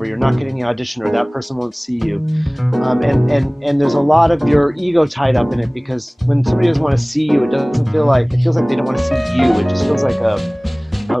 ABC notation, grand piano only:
X:1
M:4/4
L:1/8
Q:"Swing" 1/4=215
K:Ebm
V:1 name="Grand piano"
z8 | z8 | z8 | z8 |
z8 | z8 | z8 | z8 |
d e2 f g e2 d- | d4- d z3 |]
V:2 name="Grand piano"
z [A,B,CEG] z4 z [A,B,CEA] | z8 | z3 [A,B,CEG]3 [A,B,CEG] z | z3 [G,B,DEF] z3 [A,B,C=DF] |
z6 [A,B,C=DF] z | z6 [A,B,CEG] z | z4 [A,B,CEG]3 z | z4 z [A,B,C=DF]3 |
z3 [G,B,DF]3 [G,B,DA] z | z6 z [G,B,DF] |]